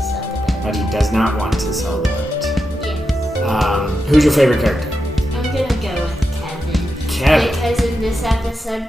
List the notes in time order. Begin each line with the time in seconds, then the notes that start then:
Already playing: C2 C3 G3 E4 C5 G5
0.09 closed hi-hat
0.23 closed hi-hat
0.35 C2, closed hi-hat
0.48 C2, kick, snare
0.62 closed hi-hat
0.74 D2, closed hi-hat
0.88 closed hi-hat
1.01 C2, kick, closed hi-hat
1.14 closed hi-hat
1.26 C2, closed hi-hat
1.40 closed hi-hat
1.53 G1 A4, kick, snare, clap
1.65 closed hi-hat
1.79 C2 B4, open hi-hat
1.92 closed hi-hat
2.05 D2 D3 D4 F#4 A4 C5 D5, kick, crash
2.18 closed hi-hat
2.31 D5, closed hi-hat
2.44 D2 D5, closed hi-hat
2.57 D2 D5, kick, snare
2.70 closed hi-hat
2.83 D2 E5, closed hi-hat
2.96 closed hi-hat
3.09 D2 E5, kick, closed hi-hat
3.22 closed hi-hat
3.35 F#2 C5 F#5, closed hi-hat
3.48 closed hi-hat
3.61 D2 B4, kick, snare, clap
3.74 closed hi-hat
3.87 C2 A4, open hi-hat
4.01 closed hi-hat
4.14 D2 C5 D5, kick, closed hi-hat
4.27 closed hi-hat
4.40 closed hi-hat
4.53 D2 D5, closed hi-hat
4.66 D2 D5, kick, snare
4.79 closed hi-hat
4.92 D2 E5, closed hi-hat
5.05 closed hi-hat
5.18 D2, kick, closed hi-hat
5.31 closed hi-hat
5.44 F#2 F#5, closed hi-hat
5.57 closed hi-hat
5.70 D2, kick, snare, clap
5.83 closed hi-hat
5.96 C2 D5, open hi-hat
6.09 closed hi-hat
6.22 D2 G4 B4, kick, closed hi-hat
6.35 closed hi-hat
6.49 closed hi-hat
6.61 D2, closed hi-hat
6.74 D2, kick, snare
6.88 closed hi-hat
7.00 D2, closed hi-hat
7.14 closed hi-hat
7.27 D2, kick, closed hi-hat
7.40 closed hi-hat
7.53 E2, closed hi-hat
7.66 closed hi-hat
7.79 D2, kick, snare, clap
7.92 closed hi-hat
8.05 B1, open hi-hat
8.18 closed hi-hat
8.31 C2 C3 C4 E4, kick, closed hi-hat
8.44 closed hi-hat